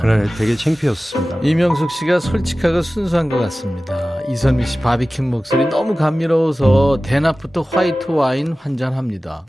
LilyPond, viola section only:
\new Staff \with { instrumentName = "Viola section" } { \time 4/4 \key a \minor \tempo 4 = 55 r4 <c' b'>4 r4 <c' b'>4 | r4 <e' c''>4 r4 <e' c''>4 | }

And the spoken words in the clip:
그날 되게 창피했습니다. 이명숙 씨가 솔직하고 순수한 것 같습니다. 이선미 씨 바비킴 목소리 너무 감미로워서 대낮부터 화이트 와인 환잔합니다.